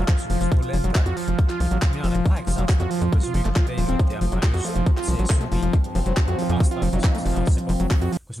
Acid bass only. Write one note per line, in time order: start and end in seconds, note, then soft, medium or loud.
0.08 0.12 F3 medium
0.30 0.40 F3 medium
0.41 0.51 F3 loud
0.73 0.78 F3 loud
0.84 0.91 F#3 medium
0.95 0.99 F#4 medium
1.06 1.16 F#4 medium
1.17 1.27 F3 medium
1.28 1.38 F3 loud
1.39 1.43 F3 medium
1.49 1.60 F4 loud
1.60 1.67 F3 medium
1.71 1.78 F#3 medium
1.82 1.86 F3 medium
2.04 2.14 F3 medium
2.15 2.25 F3 loud
2.47 2.51 F3 loud
2.58 2.65 F#3 medium
2.69 2.73 F#4 medium
2.80 2.90 F#4 medium
2.91 3.01 F3 medium
3.02 3.12 F3 loud
3.12 3.17 F3 medium
3.23 3.34 F4 loud
3.34 3.41 F3 medium
3.45 3.49 A3 medium
3.56 3.66 F4 loud
3.78 3.85 F3 medium
3.89 3.99 C4 medium
3.99 4.04 F3 medium
4.21 4.25 F3 loud
4.32 4.39 F#3 medium
4.43 4.47 F#4 medium
4.54 4.64 F#4 medium
4.65 4.75 F3 medium
4.76 4.86 F3 loud
4.86 4.91 F3 medium
4.97 5.08 F4 loud
5.08 5.15 F3 medium
5.19 5.26 F#3 medium
5.30 5.34 F3 medium
5.41 5.45 A3 medium
5.52 5.62 F3 medium
5.62 5.73 F3 loud
5.73 5.78 F3 medium
5.95 5.99 F3 loud
6.06 6.13 F#3 medium
6.17 6.21 F#4 medium
6.28 6.38 F#4 medium
6.39 6.49 F3 medium
6.49 6.60 F3 loud
6.60 6.65 F3 medium
6.71 6.82 F4 loud
6.82 6.89 F3 medium
6.93 7.00 F#3 medium
7.04 7.08 F3 medium
7.15 7.19 A3 medium
7.26 7.36 F3 medium
7.36 7.47 F3 loud
7.47 7.51 F3 medium
7.69 7.73 F3 loud
7.80 7.87 F#3 medium
7.91 7.95 F#4 medium
8.02 8.12 F#4 medium
8.12 8.17 F3 medium